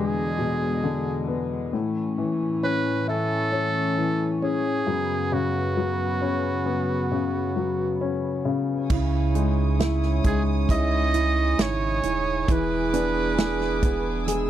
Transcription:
Already playing: grand piano E2 B2 D3 G#3 B3, string section E2 D3 G#3, muted trumpet G#4
0.39 grand piano B2
0.84 grand piano D3
1.28 grand piano B3
1.73 string section A2 E3 C#4, grand piano A2
2.18 grand piano E3
2.63 grand piano C#4, muted trumpet B4
3.08 grand piano E4, muted trumpet A4
3.52 grand piano C#4
3.98 grand piano E3
4.42 grand piano C#4, muted trumpet G#4
4.86 string section F#2 C#3 B3, grand piano F#2
5.32 grand piano C#3, muted trumpet F#4
5.77 grand piano F#3
6.21 grand piano C#4
6.66 grand piano B3
7.12 grand piano C#3
7.56 grand piano F#3
8.01 grand piano C#4
8.45 grand piano C#3
8.89 sub bass C#2, steel-string acoustic guitar C#3 E4, grand piano C#3, string section C#5 G#5 D#6, kick, crash
9.35 grand piano G#3, steel-string acoustic guitar D#4, closed hi-hat
9.79 grand piano E4, steel-string acoustic guitar E4, snare, closed hi-hat
10.03 snare
10.24 sub bass C#2, grand piano G#3, steel-string acoustic guitar D#4, muted trumpet G#4, kick, closed hi-hat
10.69 sub bass C#2, steel-string acoustic guitar G#3, grand piano E4, muted trumpet D#5, kick, closed hi-hat
11.14 steel-string acoustic guitar E4, closed hi-hat
11.58 sub bass G#1, steel-string acoustic guitar D#4, muted trumpet C#5, snare, closed hi-hat
12.03 sub bass D#1, steel-string acoustic guitar E4, closed hi-hat
12.47 sub bass E1, steel-string acoustic guitar E2 E4, grand piano E3, string section G#4 D6, kick, closed hi-hat
12.52 muted trumpet B4
12.93 grand piano B3, steel-string acoustic guitar D4, closed hi-hat
13.38 steel-string acoustic guitar E4, grand piano G#4, snare, closed hi-hat
13.61 snare
13.82 grand piano B3, steel-string acoustic guitar D4, kick, closed hi-hat
14.27 steel-string acoustic guitar G#3, grand piano G#4, string section E6, closed hi-hat

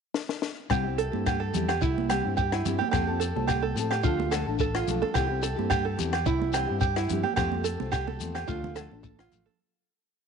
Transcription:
0.14 snare
0.29 snare
0.42 snare
0.70 fingered electric bass C2, nylon-string guitar G3 C4 E4 G4, five-string banjo G4, kick, cross-stick, low agogo, shekere
0.83 nylon-string guitar C4 E4 G4
0.98 five-string banjo A4, closed hi-hat
1.12 fingered electric bass G2, nylon-string guitar C4 E4 G4, high conga
1.26 five-string banjo G4, kick, cross-stick, low agogo, shekere
1.40 five-string banjo A4
1.53 fingered electric bass E2, nylon-string guitar G3 C4 E4 G4, closed hi-hat, low conga, shekere
1.68 five-string banjo G4, cross-stick, low agogo
1.81 fingered electric bass C2, five-string banjo E4, kick, shekere
1.98 high conga
2.09 nylon-string guitar G3 C4 G4, five-string banjo G4, cross-stick, closed hi-hat, low agogo, shekere
2.24 fingered electric bass G2, nylon-string guitar C4 E4 G4
2.37 five-string banjo G4, kick, shekere
2.52 five-string banjo E4, cross-stick, low agogo
2.65 fingered electric bass G2, nylon-string guitar G3 C4 E4 G4, closed hi-hat, low conga, shekere
2.79 five-string banjo G4, high conga
2.91 fingered electric bass F2, nylon-string guitar F3 C4 F4 A4, five-string banjo G4, kick, cross-stick, low agogo, shekere
3.07 nylon-string guitar C4 F4 A4
3.20 five-string banjo A4, closed hi-hat, shekere
3.35 fingered electric bass C2, nylon-string guitar C4 F4 A4, high conga
3.47 five-string banjo G4, kick, cross-stick, low agogo, shekere
3.62 five-string banjo A4
3.75 fingered electric bass A2, nylon-string guitar F3 C4 F4 A4, closed hi-hat, shekere
3.91 five-string banjo G4, cross-stick, low agogo
4.03 fingered electric bass D2, nylon-string guitar F3 A3 D4 A4, five-string banjo F4, kick, shekere
4.20 high conga
4.31 nylon-string guitar F3 A3 D4 A4, five-string banjo A4, cross-stick, closed hi-hat, low agogo, shekere
4.46 fingered electric bass A1, nylon-string guitar A3 D4 A4
4.59 five-string banjo A4, kick, shekere
4.75 five-string banjo F4, cross-stick, low agogo
4.86 fingered electric bass B1, nylon-string guitar F3 A3 D4 A4, closed hi-hat, low conga, shekere
5.02 five-string banjo A4, high conga
5.14 fingered electric bass C2, nylon-string guitar E3 C4 E4 G4, five-string banjo G4, kick, cross-stick, low agogo, shekere
5.28 nylon-string guitar C4 E4 G4
5.43 five-string banjo A4, closed hi-hat, shekere
5.56 fingered electric bass G2, nylon-string guitar C4 E4 G4, high conga
5.70 five-string banjo G4, kick, cross-stick, low agogo, shekere
5.85 five-string banjo A4
5.96 fingered electric bass E2, nylon-string guitar E3 C4 E4 G4, closed hi-hat, low conga, shekere
6.13 five-string banjo G4, cross-stick, low agogo
6.26 fingered electric bass C2, five-string banjo E4, kick, shekere
6.42 high conga
6.52 nylon-string guitar E3 C4 E4 G4, five-string banjo G4, cross-stick, closed hi-hat, low agogo, shekere
6.68 fingered electric bass G2, nylon-string guitar C4 E4 G4
6.81 five-string banjo G4, kick, shekere
6.96 five-string banjo E4, cross-stick, low agogo
7.09 fingered electric bass G2, nylon-string guitar E3 C4 E4 G4, closed hi-hat, low conga, shekere
7.23 five-string banjo G4, high conga
7.36 fingered electric bass F2, nylon-string guitar F3 A3 C4 F4, five-string banjo G4, kick, cross-stick, low agogo, shekere
7.52 nylon-string guitar F4, muted nylon-string guitar stroke, high conga
7.56 nylon-string guitar A3
7.64 five-string banjo A4, closed hi-hat, shekere
7.79 fingered electric bass C2, nylon-string guitar A3 C4 F4, high conga
7.92 five-string banjo G4, kick, cross-stick, low agogo, shekere
8.07 five-string banjo A4, high conga
8.20 fingered electric bass E2, nylon-string guitar F3 A3 C4, closed hi-hat, shekere
8.24 nylon-string guitar F4
8.35 five-string banjo G4, cross-stick, low agogo
8.47 fingered electric bass D2, nylon-string guitar F3 A3 D4 F4, five-string banjo F4, kick, shekere
8.64 high conga, low conga
8.75 nylon-string guitar F3 A3 D4, five-string banjo A4, cross-stick, closed hi-hat, low agogo, shekere
8.80 nylon-string guitar F4
8.90 fingered electric bass A1, nylon-string guitar A3 D4 F4, high conga
9.03 five-string banjo A4, kick, high conga, shekere
9.19 five-string banjo F4, cross-stick, high conga, low agogo
9.32 fingered electric bass A1, nylon-string guitar F3 A3 D4, closed hi-hat, low conga, shekere
9.36 nylon-string guitar F4
9.46 five-string banjo A4, low conga

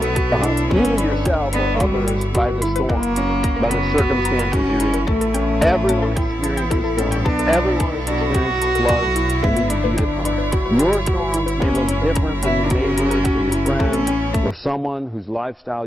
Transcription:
Already playing: detuned saw bass B1, string quartet B3 E4 A4 C#5
0.00 cello B3, synth arpeggio sound A4, closed hi-hat
0.15 felt piano F#4, synth arpeggio sound A5, kick, closed hi-hat
0.29 synth arpeggio sound A4
0.41 cello D4, felt piano E4, synth arpeggio sound F#5, closed hi-hat
0.57 closed hi-hat
0.69 detuned saw bass G1, felt piano B3, cello C#4, synth arpeggio sound B5, kick
0.84 synth arpeggio sound B4, closed hi-hat
0.98 felt piano D4, synth arpeggio sound B5, closed hi-hat
1.11 synth arpeggio sound B4
1.25 synth arpeggio sound G5, kick, closed hi-hat
1.53 cello B3, felt piano D4, synth arpeggio sound B5, closed hi-hat
1.67 synth arpeggio sound B4
1.80 cello G3, felt piano F#4, synth arpeggio sound B5, kick, closed hi-hat
1.94 synth arpeggio sound B4
2.07 synth arpeggio sound G5, closed hi-hat
2.21 closed hi-hat
2.34 felt piano F#4, synth arpeggio sound B5, kick, closed hi-hat
2.48 synth arpeggio sound B4
2.62 felt piano E4, synth arpeggio sound B5, closed hi-hat
2.76 synth arpeggio sound B4, closed hi-hat
2.89 detuned saw bass F#1, felt piano A#3, cello A#3, string quartet E4, synth arpeggio sound F#5, kick
3.00 string quartet F#4, closed hi-hat
3.16 felt piano C#4, synth arpeggio sound A#5, closed hi-hat
3.29 synth arpeggio sound A#4
3.43 synth arpeggio sound A#5, kick, closed hi-hat
3.56 synth arpeggio sound A#4
3.60 string quartet A#4
3.69 cello B3, felt piano C#4, synth arpeggio sound F#5, closed hi-hat
3.80 string quartet C#5
3.98 felt piano F#4, synth arpeggio sound A#5, kick, closed hi-hat
4.11 synth arpeggio sound A#4
4.25 synth arpeggio sound A#5, closed hi-hat
4.39 synth arpeggio sound A#4, closed hi-hat
4.52 cello C#4, felt piano F#4, synth arpeggio sound F#5, kick, closed hi-hat
4.80 felt piano E4, synth arpeggio sound A#5, closed hi-hat
4.94 synth arpeggio sound A#4, closed hi-hat
5.07 detuned saw bass A1, felt piano A3, cello A3, string quartet B3, synth arpeggio sound A5, kick
5.21 synth arpeggio sound A4, closed hi-hat
5.34 felt piano C#4, synth arpeggio sound G5, closed hi-hat
5.61 synth arpeggio sound A5, kick, closed hi-hat
5.69 string quartet A4
5.75 synth arpeggio sound A4
5.89 felt piano C#4, synth arpeggio sound A5, closed hi-hat
6.02 synth arpeggio sound A4
6.16 felt piano E4, synth arpeggio sound G5, kick, closed hi-hat
6.43 synth arpeggio sound A5, closed hi-hat
6.57 synth arpeggio sound G5, closed hi-hat
6.70 felt piano E4, synth arpeggio sound A4, kick, closed hi-hat
6.84 synth arpeggio sound A4
6.98 felt piano C#4, synth arpeggio sound A4, closed hi-hat
7.11 synth arpeggio sound G5, closed hi-hat
7.25 detuned saw bass B1, felt piano B3, cello D4, synth arpeggio sound A5, kick
7.39 synth arpeggio sound A4, closed hi-hat
7.53 felt piano D4, synth arpeggio sound F#5, closed hi-hat
7.80 synth arpeggio sound A5, kick, closed hi-hat
7.94 synth arpeggio sound A4
8.06 felt piano D4, cello F#4, synth arpeggio sound A5, closed hi-hat
8.21 synth arpeggio sound A4
8.34 felt piano F#4, synth arpeggio sound F#5, kick, closed hi-hat
8.62 synth arpeggio sound A5, closed hi-hat
8.75 synth arpeggio sound A4, closed hi-hat
8.89 felt piano F#4, synth arpeggio sound A5, kick, closed hi-hat
9.02 synth arpeggio sound A4
9.15 felt piano E4, synth arpeggio sound F#5, closed hi-hat
9.30 closed hi-hat
9.42 felt piano B3, cello E4, synth arpeggio sound B5, kick
9.57 synth arpeggio sound B4, closed hi-hat
9.69 cello D4, felt piano D4, synth arpeggio sound B5, closed hi-hat
9.84 synth arpeggio sound B4
9.97 synth arpeggio sound G5, kick, closed hi-hat
10.25 felt piano D4, synth arpeggio sound B5, closed hi-hat
10.38 synth arpeggio sound B4
10.52 felt piano F#4, synth arpeggio sound B5, kick, closed hi-hat
10.65 synth arpeggio sound B4
10.79 synth arpeggio sound G5, closed hi-hat
10.93 closed hi-hat
11.06 felt piano F#4, synth arpeggio sound B5, kick, closed hi-hat
11.20 synth arpeggio sound B4
11.32 felt piano E4, synth arpeggio sound B5, closed hi-hat
11.46 synth arpeggio sound B4, closed hi-hat
11.60 detuned saw bass F#1, felt piano A#3, cello C#4, synth arpeggio sound F#5, kick
11.75 closed hi-hat
11.88 felt piano C#4, string quartet F#4, synth arpeggio sound A#5, closed hi-hat
11.93 string quartet A#4
12.01 synth arpeggio sound A#4
12.15 synth arpeggio sound A#5, kick, closed hi-hat
12.29 synth arpeggio sound A#4
12.43 felt piano C#4, cello E4, synth arpeggio sound F#5, closed hi-hat
12.63 cello D4
12.70 cello C#4, felt piano F#4, synth arpeggio sound A#5, kick, closed hi-hat
12.84 synth arpeggio sound A#4
12.97 synth arpeggio sound A#5, closed hi-hat
13.10 synth arpeggio sound A#4, closed hi-hat
13.24 felt piano F#4, synth arpeggio sound F#5, kick, closed hi-hat
13.51 felt piano E4, synth arpeggio sound A#5, closed hi-hat
13.65 synth arpeggio sound A#4, closed hi-hat
13.79 detuned saw bass A1, felt piano A3, string quartet B3, cello C#4, synth arpeggio sound A5, kick
13.92 synth arpeggio sound A4, string quartet A4, closed hi-hat
14.07 felt piano C#4, synth arpeggio sound G5, closed hi-hat
14.33 cello A3, synth arpeggio sound A5, kick, closed hi-hat
14.48 synth arpeggio sound A4

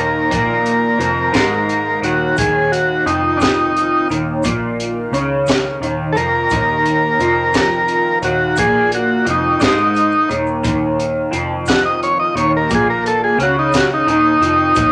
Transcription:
Already playing: fingered electric bass D#1, clean electric guitar D#2 D#3, harmonium D#3 A#3 D#4 A#4
0.00 transistor combo organ A#4
0.31 fingered electric bass A#1, clean electric guitar A#2 A#3, kick, closed hi-hat
0.66 closed hi-hat
0.98 fingered electric bass F1, clean electric guitar F2 F3, closed hi-hat
1.32 fingered electric bass G#1, clean electric guitar G#2 G#3, kick, snare, closed hi-hat
1.69 closed hi-hat
2.02 fingered electric bass D#1, clean electric guitar D#2 D#3, transistor combo organ F#4, closed hi-hat
2.37 fingered electric bass D#1, clean electric guitar D#2 D#3, transistor combo organ G#4, harmonium F5, kick, closed hi-hat, maracas
2.72 transistor combo organ F#4, closed hi-hat
3.06 fingered electric bass F1, clean electric guitar F2 F3, transistor combo organ D#4, closed hi-hat, maracas
3.37 transistor combo organ D4, maracas
3.41 transistor combo organ D#4, kick, snare, closed hi-hat
3.77 closed hi-hat
4.09 fingered electric bass D#1, clean electric guitar D#2 D#3, closed hi-hat, maracas
4.43 fingered electric bass A#1, clean electric guitar A#2 A#3, kick, closed hi-hat, maracas
4.80 closed hi-hat
5.11 fingered electric bass C#2, clean electric guitar C#3 C#4, closed hi-hat, maracas
5.47 kick, snare, closed hi-hat, maracas
5.80 fingered electric bass D#1, clean electric guitar D#2 D#3, closed hi-hat
6.13 fingered electric bass F1, clean electric guitar F2, transistor combo organ A4 A#4, maracas
6.17 clean electric guitar F3, closed hi-hat
6.50 fingered electric bass D#1, clean electric guitar D#2 D#3, kick, closed hi-hat, maracas
6.86 closed hi-hat
7.19 fingered electric bass F1, clean electric guitar F2 F3, closed hi-hat, maracas
7.54 kick, snare, closed hi-hat, maracas
7.88 closed hi-hat
8.22 fingered electric bass D#1, clean electric guitar D#2 D#3, transistor combo organ F#4, closed hi-hat, maracas
8.56 fingered electric bass A#1, clean electric guitar A#2 A#3, transistor combo organ G#4, kick, closed hi-hat, maracas
8.92 transistor combo organ F#4, closed hi-hat
9.25 fingered electric bass F1, clean electric guitar F2 F3, closed hi-hat
9.30 transistor combo organ D#4
9.60 fingered electric bass G#1, clean electric guitar G#2 G#3, transistor combo organ D4, kick, snare, closed hi-hat, maracas
9.65 transistor combo organ D#4
9.78 maracas
9.95 closed hi-hat, maracas
10.12 maracas
10.29 fingered electric bass D#1, clean electric guitar D#2 D#3, closed hi-hat, maracas
10.47 maracas
10.63 fingered electric bass D#1, clean electric guitar D#2 D#3, kick, closed hi-hat, maracas
11.00 closed hi-hat
11.32 fingered electric bass F1, clean electric guitar F2 F3, closed hi-hat, maracas
11.66 transistor combo organ F#5, kick, snare, closed hi-hat, maracas
11.85 transistor combo organ D#5
12.03 transistor combo organ C#5, closed hi-hat
12.20 transistor combo organ D#5
12.35 fingered electric bass D#1, clean electric guitar D#2 D#3, transistor combo organ C#5, closed hi-hat, maracas
12.57 transistor combo organ A#4
12.70 fingered electric bass A#1, clean electric guitar A#2 A#3, kick, closed hi-hat, maracas
12.75 transistor combo organ G#4
12.90 transistor combo organ A#4
13.06 transistor combo organ A4, closed hi-hat
13.24 transistor combo organ G#4
13.38 fingered electric bass C#2, clean electric guitar C#3 C#4, closed hi-hat, maracas
13.43 transistor combo organ F#4
13.59 transistor combo organ D#4
13.73 transistor combo organ F#4, kick, snare, closed hi-hat, maracas
13.94 transistor combo organ D#4
14.06 fingered electric bass D#1, clean electric guitar D#2 D#3, closed hi-hat
14.10 transistor combo organ D#4
14.40 fingered electric bass F1, clean electric guitar F2 F3, closed hi-hat, maracas
14.75 fingered electric bass D#1, clean electric guitar D#2 D#3, kick, closed hi-hat, maracas

